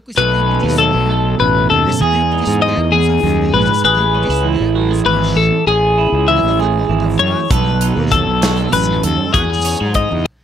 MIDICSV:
0, 0, Header, 1, 5, 480
1, 0, Start_track
1, 0, Tempo, 610376
1, 141, Time_signature, 6, 3, 24, 8
1, 8071, End_track
2, 0, Start_track
2, 0, Title_t, "Clean electric guitar"
2, 0, Program_c, 0, 27
2, 139, Note_on_c, 0, 71, 79
2, 613, Note_off_c, 0, 71, 0
2, 616, Note_on_c, 0, 69, 65
2, 1097, Note_off_c, 0, 69, 0
2, 1100, Note_on_c, 0, 71, 65
2, 1334, Note_off_c, 0, 71, 0
2, 1337, Note_on_c, 0, 69, 64
2, 1581, Note_off_c, 0, 69, 0
2, 1581, Note_on_c, 0, 68, 72
2, 2058, Note_off_c, 0, 68, 0
2, 2061, Note_on_c, 0, 75, 68
2, 2296, Note_on_c, 0, 68, 71
2, 2298, Note_off_c, 0, 75, 0
2, 2775, Note_off_c, 0, 68, 0
2, 2781, Note_on_c, 0, 71, 61
2, 3016, Note_off_c, 0, 71, 0
2, 3026, Note_on_c, 0, 71, 79
2, 3500, Note_off_c, 0, 71, 0
2, 3979, Note_on_c, 0, 71, 66
2, 4217, Note_off_c, 0, 71, 0
2, 4221, Note_on_c, 0, 69, 65
2, 4458, Note_off_c, 0, 69, 0
2, 4461, Note_on_c, 0, 68, 75
2, 4938, Note_on_c, 0, 76, 69
2, 4939, Note_off_c, 0, 68, 0
2, 5177, Note_off_c, 0, 76, 0
2, 5657, Note_on_c, 0, 73, 65
2, 5902, Note_off_c, 0, 73, 0
2, 5902, Note_on_c, 0, 71, 72
2, 6379, Note_off_c, 0, 71, 0
2, 6383, Note_on_c, 0, 69, 66
2, 6861, Note_off_c, 0, 69, 0
2, 6866, Note_on_c, 0, 71, 63
2, 7109, Note_off_c, 0, 71, 0
2, 7109, Note_on_c, 0, 69, 63
2, 7340, Note_off_c, 0, 69, 0
2, 7343, Note_on_c, 0, 68, 72
2, 7822, Note_off_c, 0, 68, 0
2, 7827, Note_on_c, 0, 75, 71
2, 8065, Note_off_c, 0, 75, 0
2, 8071, End_track
3, 0, Start_track
3, 0, Title_t, "Clean electric guitar"
3, 0, Program_c, 1, 27
3, 137, Note_on_c, 1, 47, 65
3, 142, Note_on_c, 1, 54, 53
3, 147, Note_on_c, 1, 57, 54
3, 154, Note_on_c, 1, 63, 52
3, 160, Note_on_c, 1, 69, 58
3, 369, Note_off_c, 1, 63, 0
3, 372, Note_on_c, 1, 61, 53
3, 496, Note_off_c, 1, 61, 0
3, 496, Note_on_c, 1, 63, 44
3, 609, Note_off_c, 1, 54, 0
3, 619, Note_on_c, 1, 54, 53
3, 855, Note_off_c, 1, 69, 0
3, 864, Note_on_c, 1, 69, 55
3, 1102, Note_on_c, 1, 42, 56
3, 1548, Note_off_c, 1, 54, 0
3, 1550, Note_off_c, 1, 42, 0
3, 1551, Note_off_c, 1, 69, 0
3, 1575, Note_off_c, 1, 47, 0
3, 1575, Note_off_c, 1, 63, 0
3, 1580, Note_off_c, 1, 57, 0
3, 1582, Note_on_c, 1, 40, 61
3, 1587, Note_on_c, 1, 68, 60
3, 1828, Note_on_c, 1, 63, 51
3, 2295, Note_off_c, 1, 40, 0
3, 2304, Note_on_c, 1, 40, 55
3, 2539, Note_off_c, 1, 40, 0
3, 2542, Note_on_c, 1, 42, 57
3, 2779, Note_off_c, 1, 42, 0
3, 2782, Note_on_c, 1, 44, 53
3, 2992, Note_off_c, 1, 63, 0
3, 3018, Note_off_c, 1, 44, 0
3, 3025, Note_off_c, 1, 68, 0
3, 3028, Note_on_c, 1, 68, 62
3, 3261, Note_on_c, 1, 61, 49
3, 3382, Note_off_c, 1, 61, 0
3, 3382, Note_on_c, 1, 64, 44
3, 3498, Note_on_c, 1, 52, 58
3, 3735, Note_off_c, 1, 68, 0
3, 3738, Note_on_c, 1, 66, 54
3, 3861, Note_off_c, 1, 66, 0
3, 3861, Note_on_c, 1, 68, 45
3, 3973, Note_off_c, 1, 52, 0
3, 3982, Note_on_c, 1, 52, 54
3, 4430, Note_off_c, 1, 52, 0
3, 4458, Note_off_c, 1, 64, 0
3, 4458, Note_off_c, 1, 68, 0
3, 4467, Note_on_c, 1, 68, 60
3, 4704, Note_on_c, 1, 64, 54
3, 4944, Note_on_c, 1, 52, 54
3, 5178, Note_off_c, 1, 68, 0
3, 5188, Note_on_c, 1, 68, 56
3, 5412, Note_off_c, 1, 52, 0
3, 5421, Note_on_c, 1, 52, 53
3, 5870, Note_off_c, 1, 52, 0
3, 5873, Note_off_c, 1, 64, 0
3, 5874, Note_off_c, 1, 68, 0
3, 5902, Note_on_c, 1, 47, 64
3, 5906, Note_on_c, 1, 69, 56
3, 6151, Note_on_c, 1, 63, 48
3, 6379, Note_on_c, 1, 54, 54
3, 6615, Note_off_c, 1, 69, 0
3, 6619, Note_on_c, 1, 66, 53
3, 6742, Note_off_c, 1, 66, 0
3, 6742, Note_on_c, 1, 69, 45
3, 6861, Note_off_c, 1, 47, 0
3, 6864, Note_on_c, 1, 42, 55
3, 7312, Note_off_c, 1, 54, 0
3, 7313, Note_off_c, 1, 42, 0
3, 7318, Note_off_c, 1, 63, 0
3, 7341, Note_off_c, 1, 69, 0
3, 7344, Note_on_c, 1, 66, 55
3, 7470, Note_off_c, 1, 66, 0
3, 7470, Note_on_c, 1, 68, 50
3, 7587, Note_on_c, 1, 61, 47
3, 7709, Note_off_c, 1, 61, 0
3, 7709, Note_on_c, 1, 63, 41
3, 8057, Note_off_c, 1, 68, 0
3, 8071, Note_off_c, 1, 63, 0
3, 8071, End_track
4, 0, Start_track
4, 0, Title_t, "Fingered electric bass"
4, 0, Program_c, 2, 33
4, 135, Note_on_c, 2, 35, 75
4, 454, Note_off_c, 2, 35, 0
4, 500, Note_on_c, 2, 39, 74
4, 711, Note_off_c, 2, 39, 0
4, 744, Note_on_c, 2, 35, 67
4, 1058, Note_off_c, 2, 35, 0
4, 1104, Note_on_c, 2, 33, 77
4, 1312, Note_off_c, 2, 33, 0
4, 1347, Note_on_c, 2, 39, 77
4, 1448, Note_off_c, 2, 39, 0
4, 1584, Note_on_c, 2, 40, 76
4, 1897, Note_off_c, 2, 40, 0
4, 1940, Note_on_c, 2, 44, 81
4, 2149, Note_off_c, 2, 44, 0
4, 2181, Note_on_c, 2, 40, 70
4, 2495, Note_off_c, 2, 40, 0
4, 2541, Note_on_c, 2, 39, 77
4, 2750, Note_off_c, 2, 39, 0
4, 2781, Note_on_c, 2, 34, 83
4, 2884, Note_off_c, 2, 34, 0
4, 3021, Note_on_c, 2, 33, 77
4, 3335, Note_off_c, 2, 33, 0
4, 3373, Note_on_c, 2, 37, 78
4, 3585, Note_off_c, 2, 37, 0
4, 3619, Note_on_c, 2, 33, 72
4, 3934, Note_off_c, 2, 33, 0
4, 3974, Note_on_c, 2, 32, 72
4, 4186, Note_off_c, 2, 32, 0
4, 4216, Note_on_c, 2, 33, 83
4, 4321, Note_off_c, 2, 33, 0
4, 4456, Note_on_c, 2, 33, 76
4, 4773, Note_off_c, 2, 33, 0
4, 4815, Note_on_c, 2, 37, 81
4, 5026, Note_off_c, 2, 37, 0
4, 5057, Note_on_c, 2, 33, 70
4, 5373, Note_off_c, 2, 33, 0
4, 5419, Note_on_c, 2, 32, 76
4, 5629, Note_off_c, 2, 32, 0
4, 5659, Note_on_c, 2, 42, 79
4, 5764, Note_off_c, 2, 42, 0
4, 5900, Note_on_c, 2, 35, 78
4, 6216, Note_off_c, 2, 35, 0
4, 6263, Note_on_c, 2, 39, 81
4, 6472, Note_off_c, 2, 39, 0
4, 6503, Note_on_c, 2, 35, 67
4, 6818, Note_off_c, 2, 35, 0
4, 6864, Note_on_c, 2, 33, 70
4, 7073, Note_off_c, 2, 33, 0
4, 7108, Note_on_c, 2, 39, 85
4, 7210, Note_off_c, 2, 39, 0
4, 7345, Note_on_c, 2, 40, 75
4, 7660, Note_off_c, 2, 40, 0
4, 7713, Note_on_c, 2, 44, 78
4, 7919, Note_off_c, 2, 44, 0
4, 7958, Note_on_c, 2, 40, 68
4, 8071, Note_off_c, 2, 40, 0
4, 8071, End_track
5, 0, Start_track
5, 0, Title_t, "Drums"
5, 5903, Note_on_c, 9, 36, 93
5, 5905, Note_on_c, 9, 42, 73
5, 5981, Note_off_c, 9, 36, 0
5, 5984, Note_off_c, 9, 42, 0
5, 6141, Note_on_c, 9, 42, 57
5, 6220, Note_off_c, 9, 42, 0
5, 6382, Note_on_c, 9, 42, 57
5, 6383, Note_on_c, 9, 36, 70
5, 6461, Note_off_c, 9, 36, 0
5, 6461, Note_off_c, 9, 42, 0
5, 6624, Note_on_c, 9, 42, 72
5, 6630, Note_on_c, 9, 38, 93
5, 6702, Note_off_c, 9, 42, 0
5, 6709, Note_off_c, 9, 38, 0
5, 6863, Note_on_c, 9, 42, 54
5, 6941, Note_off_c, 9, 42, 0
5, 7104, Note_on_c, 9, 42, 53
5, 7183, Note_off_c, 9, 42, 0
5, 7346, Note_on_c, 9, 36, 95
5, 7346, Note_on_c, 9, 42, 65
5, 7425, Note_off_c, 9, 36, 0
5, 7425, Note_off_c, 9, 42, 0
5, 7587, Note_on_c, 9, 42, 53
5, 7666, Note_off_c, 9, 42, 0
5, 7819, Note_on_c, 9, 42, 51
5, 7825, Note_on_c, 9, 36, 69
5, 7898, Note_off_c, 9, 42, 0
5, 7903, Note_off_c, 9, 36, 0
5, 8071, End_track
0, 0, End_of_file